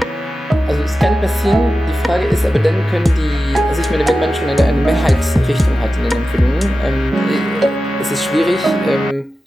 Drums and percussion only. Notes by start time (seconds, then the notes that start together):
0.02 cross-stick
0.52 kick
1.01 kick
1.53 kick
2.05 cross-stick
2.32 kick
3.06 kick, closed hi-hat
3.56 closed hi-hat
3.84 closed hi-hat
4.07 cross-stick, closed hi-hat
4.58 kick, closed hi-hat
5.08 kick, closed hi-hat
5.36 kick
5.60 kick, closed hi-hat
6.11 cross-stick, closed hi-hat
6.38 kick
6.61 closed hi-hat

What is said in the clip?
also es kann passieren, die Frage ist, aber dann können die, also ich meine, wenn man schon eine, eine Mehrheitsrichtung hat in den Empfehlungen, ähm, äh, ist es schwierig, ähm,